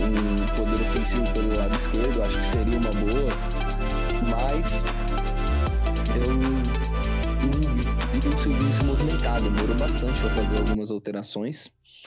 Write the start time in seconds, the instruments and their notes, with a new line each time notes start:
Already playing: sub bass E1, supersaw synth G3 D4 E4 B4 E5
0.00 digital synth lead E6
0.17 synth pluck E4 E5, clap, closed hi-hat
0.37 closed hi-hat
0.47 synth pluck E4 E5, closed hi-hat
0.57 closed hi-hat
0.76 sub bass E1, supersaw synth G3 D4 E4 B4 E5, digital synth lead E6, closed hi-hat
0.96 sub bass E1, supersaw synth G3 D4 E4 B4 E5, synth pluck G4 G5, digital synth lead E6, closed hi-hat
1.16 synth pluck E4 E5, closed hi-hat
1.26 closed hi-hat
1.35 closed hi-hat
1.55 sub bass E1, supersaw synth G3 D4 E4 B4 E5, digital synth lead E6, closed hi-hat
1.74 synth pluck B3 B4, clap, closed hi-hat
1.94 closed hi-hat
2.04 synth pluck B3 B4, closed hi-hat
2.14 closed hi-hat
2.33 sub bass E1, supersaw synth G3 D4 E4 B4 G5, digital synth lead G6, closed hi-hat
2.53 sub bass D1, supersaw synth A3 D4 F4 C5, synth pluck F4 F5, digital synth lead E6, kick, closed hi-hat
2.72 synth pluck E4 E5, closed hi-hat
2.82 closed hi-hat
2.92 closed hi-hat
3.11 sub bass D1, supersaw synth A3 D4 F4 C5 E5, digital synth lead E6, closed hi-hat
3.31 synth pluck F4 F5, clap, closed hi-hat
3.51 closed hi-hat
3.60 synth pluck G4 G5, closed hi-hat
3.70 closed hi-hat
3.90 sub bass D1, supersaw synth A3 D4 F4 C5 E5, digital synth lead E6, closed hi-hat
4.09 sub bass D1, supersaw synth A3 D4 F4 C5 E5, synth pluck F4 F5, digital synth lead E6, closed hi-hat
4.29 synth pluck E4 E5, closed hi-hat
4.39 closed hi-hat
4.49 closed hi-hat
4.68 sub bass D1, supersaw synth A3 D4 F4 C5 E5, digital synth lead E6, closed hi-hat
4.88 synth pluck F4 F5, clap, closed hi-hat
5.08 closed hi-hat
5.17 synth pluck G4 G5, closed hi-hat
5.27 closed hi-hat
5.47 sub bass D2, supersaw synth A3 D4 F4 C5 E5, digital synth lead E6, closed hi-hat
5.66 sub bass A1, supersaw synth A3 C4 G4 B4 D5, synth pluck G4 G5, digital synth lead D6, kick, closed hi-hat
5.86 synth pluck E4 E5, closed hi-hat
5.96 closed hi-hat
6.06 closed hi-hat
6.25 sub bass A1, supersaw synth A3 C4 G4 B4 D5, digital synth lead D6, closed hi-hat
6.45 synth pluck G4 G5, clap, closed hi-hat
6.64 closed hi-hat
6.74 synth pluck A4 A5, closed hi-hat
6.84 closed hi-hat
7.04 sub bass A1, supersaw synth A3 C4 G4 B4 D5, digital synth lead D6, closed hi-hat
7.23 sub bass A1, supersaw synth A3 C4 G4 B4 D5, synth pluck E4 E5, digital synth lead D6, closed hi-hat
7.43 synth pluck D4 D5, closed hi-hat
7.53 kick, closed hi-hat
7.63 closed hi-hat
7.82 sub bass A1, supersaw synth A3 C4 G4 B4 D5, digital synth lead D6, closed hi-hat
8.02 synth pluck B3 B4, clap, closed hi-hat
8.21 closed hi-hat
8.31 synth pluck A3 A4, closed hi-hat
8.41 closed hi-hat
8.61 sub bass A2, supersaw synth A3 C4 G4 B4 E5, digital synth lead E6, closed hi-hat
8.78 sub bass G1, felt piano A3 B3 D4, supersaw synth A3 D4 G4 B4 F5, synth pluck D4 D5, digital synth lead F6, kick, closed hi-hat, crash
8.82 felt piano F4
9.00 synth pluck B3 B4, closed hi-hat
9.10 closed hi-hat
9.19 closed hi-hat
9.37 sub bass G1, felt piano A3 B3 D4, supersaw synth A3 D4 G4 B4 F5, digital synth lead F6, closed hi-hat
9.41 felt piano F3
9.58 synth pluck D4 D5, clap, closed hi-hat
9.78 closed hi-hat
9.88 synth pluck E4 E5, closed hi-hat
9.98 closed hi-hat
10.17 sub bass G1, supersaw synth A3 D4 G4 B4 F5, digital synth lead F6, closed hi-hat
10.35 sub bass G1, felt piano A3 B3 D4, supersaw synth A3 D4 G4 B4 F5, synth pluck G4 G5, digital synth lead F6, closed hi-hat
10.39 felt piano F4
10.57 synth pluck F4 F5, closed hi-hat
10.67 closed hi-hat